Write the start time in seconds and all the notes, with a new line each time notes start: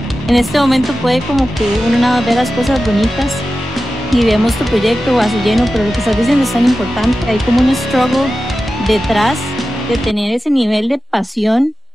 0.03 C#2 G#2
0.10 C#1 C#2 G#2, kick, china
0.20 C#2 G#2
0.29 C#1 C#2 G#2, kick
0.37 C#2 G#2, kick
0.46 G#1 C#2 G#2, china
0.66 C#2 G#2
0.75 C#2 G#2
0.83 A1 A2 E3 A3, snare, china
1.01 E2 A2 E3
1.11 A2 E3
1.20 G#1 G#2 D#3 G#3, china
1.29 G#2 D#3
1.39 G#2 D#3, kick
1.48 G#2 D#3
1.54 C#1 C#2 G#3 C#4 E4 C#5, kick, crash
1.58 G#2 C#3
1.75 C#1 B4, kick
1.93 C#1 C#5, crash
2.11 C#1 C#2 G#2 C#3
2.30 C#1 E5, snare, crash
2.47 C#1
2.67 G#1 D#5, kick, crash
2.76 kick
2.85 kick
3.03 F#1 F#2 C#3 F#3 A3 F#4 C#5, kick, crash
3.22 F#1, kick
3.40 F#1, crash
3.57 F#2 C#3 F#3
3.76 B1, snare, crash
4.12 F#1, kick, crash
4.22 kick
4.31 kick
4.46 E1 E2 B2 G#3 B3 E4 B4, kick, crash
4.51 E3
4.67 E1 B4, kick
4.85 E1, crash
5.03 E1 E2 B2 E3
5.21 E1 F#5, snare, crash
5.39 E1
5.57 E1 E5, kick, crash
5.67 kick
5.76 D#5, kick
5.92 B1 B2 F#3 D#4, kick, crash
5.97 F#3 B3
6.13 B1, kick
6.30 B1, crash
6.50 B2 F#3 B3
6.67 E1, snare, crash
7.03 B1, kick, crash
7.13 kick
7.22 kick
7.39 C#1 C#2 G#2 G#3 C#4 E4 C#5, kick, crash
7.44 C#3
7.58 C#1 C#5, kick
7.77 C#1, crash
7.96 C#1 C#2 G#2 C#3
8.13 C#1 F#5, snare, crash
8.32 C#1
8.49 C#1 E5, kick, crash
8.59 kick
8.68 A5, kick
8.86 F#1 F#2 C#3 F#3 A3 F#4, kick, crash
9.04 F#1, kick
9.22 F#1, crash
9.42 F#2 C#3 F#3
9.59 B1, snare, crash
9.95 F#1, kick, crash
10.04 kick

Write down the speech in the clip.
en este momento puede como que uno nada ver las cosas bonitas y vemos tu proyecto a su lleno, pero lo que estás diciendo es tan importante, hay como un struggle detrás de tener ese nivel de pasión